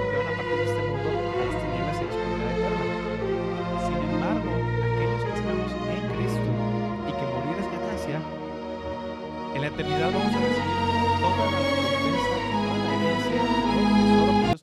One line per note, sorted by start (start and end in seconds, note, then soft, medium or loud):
0.00 0.50 G#1 medium
0.00 0.94 B4 medium
0.19 0.93 F3 soft
0.19 0.93 B4 soft
0.19 0.94 F5 soft
0.58 1.24 G#1 medium
0.94 1.69 F3 medium
0.94 1.14 G#4 medium
0.94 1.69 B4 soft
0.94 1.68 F5 medium
1.15 1.33 F4 medium
1.33 1.99 G#1 medium
1.33 1.52 F#4 medium
1.51 1.70 D#4 medium
1.69 2.06 F3 medium
1.69 2.08 F4 medium
1.69 2.08 B4 medium
1.69 2.07 F5 soft
2.07 2.75 A1 medium
2.07 2.44 F3 soft
2.07 3.23 A4 medium
2.07 2.45 C5 medium
2.07 2.45 D#5 soft
2.45 3.21 F3 medium
2.45 3.21 C5 medium
2.45 3.21 D#5 soft
2.84 3.52 A1 medium
3.22 4.02 F3 medium
3.22 3.61 G4 medium
3.22 4.02 C5 soft
3.22 4.01 D#5 soft
3.60 4.36 A1 medium
3.60 4.03 F4 medium
4.01 4.45 F3 soft
4.01 4.45 D#4 medium
4.01 4.45 C5 soft
4.01 4.45 D#5 soft
4.45 5.18 A#1 medium
4.45 5.25 A#4 medium
4.87 5.27 F3 soft
4.87 5.27 A#4 soft
4.87 5.27 D5 soft
5.26 6.01 B1 medium
5.26 5.67 G#3 soft
5.26 5.47 G#4 medium
5.26 5.66 D#5 soft
5.48 5.68 F#4 medium
5.67 6.10 G#3 soft
5.67 5.89 F4 medium
5.67 6.09 D#5 soft
5.89 6.10 G#4 medium
6.10 6.89 A#1 medium
6.10 6.54 G#3 soft
6.10 6.32 F#4 medium
6.10 6.53 A#4 soft
6.10 6.53 D5 soft
6.32 6.54 D#4 medium
6.53 7.00 G#3 soft
6.53 6.98 F4 medium
6.53 6.97 A#4 soft
6.53 6.99 D5 soft
6.99 7.84 D#2 medium
6.99 7.46 F#3 soft
6.99 7.93 F4 medium
6.99 7.45 A#4 soft
6.99 7.47 D#5 soft
7.47 8.38 F#3 soft
7.47 8.38 A#4 soft
7.47 8.39 D#5 soft
7.95 8.75 D#2 medium
7.95 8.86 D#4 medium
8.39 9.28 F#3 soft
8.39 9.28 A#4 soft
8.39 9.29 D#5 soft
8.87 9.64 D#2 medium
9.29 9.72 F#3 soft
9.29 9.72 A#4 soft
9.29 9.73 D#5 soft
9.71 12.11 F#1 medium
9.71 10.11 F#3 medium
9.71 12.10 A#3 medium
9.71 12.10 D#4 medium
9.71 10.11 F#4 medium
9.71 10.11 F#5 medium
10.13 10.34 G#3 medium
10.13 10.33 G#4 medium
10.13 10.34 G#5 medium
10.34 10.54 B3 medium
10.34 10.54 B4 medium
10.34 10.54 B5 medium
10.54 11.36 A#3 medium
10.54 11.37 A#4 medium
10.54 11.36 A#5 medium
11.34 12.15 C#4 medium
11.34 12.14 C#5 medium
11.34 12.15 C#6 medium
12.14 14.39 G#1 medium
12.14 12.34 B3 medium
12.14 14.39 B3 medium
12.14 14.39 E4 medium
12.14 12.34 B4 medium
12.14 12.35 B5 medium
12.33 12.53 A#3 medium
12.33 12.53 A#4 medium
12.33 12.54 A#5 medium
12.53 12.91 G#3 medium
12.53 12.90 G#4 medium
12.53 12.91 G#5 medium
12.90 13.29 B3 medium
12.90 13.29 B4 medium
12.90 13.29 B5 medium
13.28 13.67 A#3 medium
13.28 13.68 A#4 medium
13.28 13.68 A#5 medium
13.66 14.43 G#3 medium
13.66 14.42 G#4 medium
13.66 14.41 G#5 medium
14.43 14.53 A#1 medium
14.43 14.53 F3 medium
14.43 14.53 A#3 medium
14.43 14.53 D4 medium
14.43 14.53 F4 medium
14.43 14.53 F5 medium